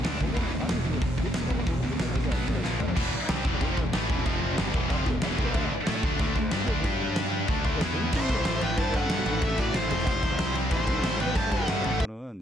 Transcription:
0.04 picked electric bass D2, distorted electric guitar D3 A3 D4, snare, open hi-hat
0.18 picked electric bass D2, distorted electric guitar D3 A3, kick
0.28 distorted electric guitar D3 A3
0.35 picked electric bass E1, distorted electric guitar E2 B2 E3, kick, open hi-hat
0.52 picked electric bass D2, distorted electric guitar E2 B2
0.60 distorted electric guitar E2 B2
0.69 picked electric bass E1, distorted electric guitar E2 B2, snare, open hi-hat
0.85 distorted electric guitar E2 B2
0.93 distorted electric guitar E2 B2
1.02 picked electric bass E1, distorted electric guitar E2 B2, kick, open hi-hat
1.18 picked electric bass E1, distorted electric guitar E2 B2, kick
1.26 distorted electric guitar E2 B2
1.34 picked electric bass E1, distorted electric guitar E2 B2, snare, open hi-hat
1.50 picked electric bass E1, distorted electric guitar E2 B2, kick
1.59 distorted electric guitar E2 B2
1.67 picked electric bass E1, distorted electric guitar E2 B2, kick, open hi-hat
1.83 picked electric bass D2, distorted electric guitar E2 B2
1.92 distorted electric guitar E2 B2
2.00 picked electric bass A#1, distorted electric guitar E2 B2, snare, open hi-hat
2.16 distorted electric guitar E2 B2, kick
2.24 distorted electric guitar E2 B2
2.31 picked electric bass B1, distorted electric guitar B2 F#3 B3, kick, open hi-hat
2.47 picked electric bass A1, distorted electric guitar B2 F#3, kick
2.55 distorted electric guitar B2 F#3
2.64 picked electric bass A#1, distorted electric guitar A#2 F3 A#3, snare
2.80 picked electric bass F2, distorted electric guitar A#2 F3, floor tom
2.88 distorted electric guitar A#2 F3
2.96 picked electric bass E1, distorted electric guitar E2 B2 E3, kick, crash
3.13 muted picked electric bass stroke, muted distorted electric guitar stroke
3.29 picked electric bass C2, distorted electric guitar C3 G3 C4, snare, crash
3.45 picked electric bass E1, distorted electric guitar E2 B2 E3, kick
3.61 picked electric bass F1, distorted electric guitar F2 C3 F3, kick, crash
3.77 picked electric bass E1, distorted electric guitar E2 B2, kick
3.93 picked electric bass A1, distorted electric guitar A2 E3 A3, snare, crash
4.10 picked electric bass E1, distorted electric guitar E2 B2 E3, kick
4.25 picked electric bass F1, distorted electric guitar F2 C3 F3, kick, crash
4.57 picked electric bass G1, distorted electric guitar G2 D3 G3, snare, crash
4.74 picked electric bass E1, distorted electric guitar E2 B2 E3, kick
4.90 picked electric bass F1, distorted electric guitar F2 C3 F3, kick, crash
5.06 picked electric bass E1, distorted electric guitar E2 B2, kick
5.22 picked electric bass E1, distorted electric guitar E2 B2 E3, snare, crash
5.38 picked electric bass C2, distorted electric guitar C3 G3 C4, kick
5.54 picked electric bass D2, distorted electric guitar D3 A3 D4, kick, crash
5.72 muted distorted electric guitar stroke
5.87 picked electric bass A2, distorted electric guitar A3 E4 A4, snare, crash
6.03 picked electric bass D2, distorted electric guitar D3 A3 D4, kick
6.19 picked electric bass D2, distorted electric guitar D3 A3 D4, kick, crash
6.35 picked electric bass D2, distorted electric guitar D3 A3, kick
6.51 picked electric bass G2, distorted electric guitar G3 D4 G4, snare, crash
6.68 picked electric bass D2, distorted electric guitar D3 A3 D4, kick
6.84 picked electric bass G2, distorted electric guitar G3 D4 G4, kick, crash
7.16 snare, crash
7.48 picked electric bass D2, distorted electric guitar D3 A3 D4, kick, crash
7.65 picked electric bass D2, distorted electric guitar D3 A3 D4, kick
7.81 picked electric bass E2, distorted electric guitar E3 B3 E4, snare, crash
8.13 picked electric bass A1, distorted electric guitar A2 E3 A3, lead electric guitar E4 C5, kick, crash
8.29 picked electric bass C2, distorted electric guitar A2 E3 A3, kick, crash
8.45 picked electric bass A1, distorted electric guitar A2 E3 A3, snare, crash
8.61 picked electric bass A1, distorted electric guitar A2 E3 A3, lead electric guitar B4 G5, crash
8.78 picked electric bass G2, distorted electric guitar A2 E3 A3, lead electric guitar C5 A5, kick, crash
8.94 distorted electric guitar A2 E3 A3, lead electric guitar A4 F#5, kick, crash
9.10 picked electric bass G2, distorted electric guitar A2 E3 A3, snare, crash
9.26 picked electric bass A1, distorted electric guitar A2 E3 A3, crash
9.42 picked electric bass A1, distorted electric guitar A2 E3 A3, lead electric guitar A4 E5, kick, crash
9.58 picked electric bass A2, distorted electric guitar A2 E3 A3, lead electric guitar F#4 D5, kick, crash
9.74 picked electric bass A1, distorted electric guitar A2 E3 A3, lead electric guitar E4 C5, snare, crash
9.90 picked electric bass E1, distorted electric guitar A2 E3 A3, crash
9.99 snare
10.07 picked electric bass F1, distorted electric guitar F2 C3 F3, kick, crash
10.23 picked electric bass D2, distorted electric guitar F2 C3 F3, kick, crash
10.39 picked electric bass C2, distorted electric guitar C3 G3 C4, snare, crash
10.54 distorted electric guitar C3 G3 C4, crash
10.71 picked electric bass A1, distorted electric guitar A2 E3 A3, lead electric guitar E4 C5, kick, crash
10.86 picked electric bass C2, distorted electric guitar A2 E3 A3, kick, crash
11.02 picked electric bass A1, distorted electric guitar A2 E3 A3, snare, crash
11.20 picked electric bass A1, distorted electric guitar A2 E3 A3, lead electric guitar B4 G5, crash
11.35 picked electric bass G2, distorted electric guitar A2 E3 A3, lead electric guitar C5 A5, kick, crash
11.51 distorted electric guitar A2 E3 A3, lead electric guitar A4 F#5, kick, crash
11.68 picked electric bass G2, distorted electric guitar A2 E3 A3, snare, crash
11.84 picked electric bass A1, distorted electric guitar A2 E3 A3, crash
11.99 picked electric bass A1, distorted electric guitar A2 E3 A3, lead electric guitar A4 E5, kick, crash

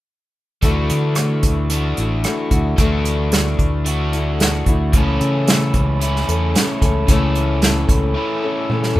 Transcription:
0.62 fingered electric bass D2, overdriven electric guitar D3 A3 D4 F#4, steel-string acoustic guitar D3 E3 A3 E4 F#4, kick, closed hi-hat
0.90 fingered electric bass D3, closed hi-hat
1.15 steel-string acoustic guitar E3 A3 E4 F#4, cross-stick, closed hi-hat
1.43 fingered electric bass D2, kick, closed hi-hat
1.70 overdriven electric guitar D3 A3 D4 F#4, closed hi-hat
1.97 fingered electric bass A1, steel-string acoustic guitar A3 E4 F#4, closed hi-hat
2.23 steel-string acoustic guitar E3 A3 E4 F#4, cross-stick, closed hi-hat
2.51 fingered electric bass D2, steel-string acoustic guitar A3 E4 F#4, kick, closed hi-hat
2.76 fingered electric bass D2, overdriven electric guitar D3 A3 D4 F#4, steel-string acoustic guitar D3 E3 A3 E4 F#4, kick, closed hi-hat
3.05 closed hi-hat
3.31 steel-string acoustic guitar E3 A3 E4 F#4, snare, closed hi-hat
3.59 fingered electric bass D2, kick, closed hi-hat
3.84 overdriven electric guitar D3 A3 D4 F#4, closed hi-hat
4.12 steel-string acoustic guitar A3 E4 F#4, closed hi-hat
4.39 steel-string acoustic guitar E3 A3 E4 F#4, snare, closed hi-hat
4.66 fingered electric bass D2, steel-string acoustic guitar A3 E4 F#4, kick, closed hi-hat
4.93 fingered electric bass C#2, overdriven electric guitar C#3 E3 A3 C#4 E4, steel-string acoustic guitar C#3 E3 A3 C#4 A4, kick, closed hi-hat
5.20 fingered electric bass C#3, closed hi-hat
5.47 steel-string acoustic guitar E3 A3 C#4 A4, snare, closed hi-hat
5.74 fingered electric bass C#2, kick, closed hi-hat
6.00 overdriven electric guitar C#3 E3 A3 C#4 E4, closed hi-hat
6.16 snare
6.28 fingered electric bass E2, steel-string acoustic guitar A3 C#4 A4, closed hi-hat
6.54 steel-string acoustic guitar E3 A3 C#4 A4, snare, closed hi-hat
6.81 fingered electric bass C#2, steel-string acoustic guitar A3 C#4 A4, kick, closed hi-hat
7.07 fingered electric bass C#2, overdriven electric guitar C#3 E3 A3 C#4 E4, steel-string acoustic guitar C#3 E3 A3 C#4 A4, kick, closed hi-hat
7.35 closed hi-hat
7.62 steel-string acoustic guitar E3 A3 C#4, snare, closed hi-hat
7.66 steel-string acoustic guitar A4
7.89 fingered electric bass C#2, kick, closed hi-hat
8.14 overdriven electric guitar C#3 E3 A3 C#4 E4
8.43 steel-string acoustic guitar A3 C#4 A4
8.69 steel-string acoustic guitar E3 A3 C#4 A4, high tom
8.83 snare
8.95 steel-string acoustic guitar A4, mid tom

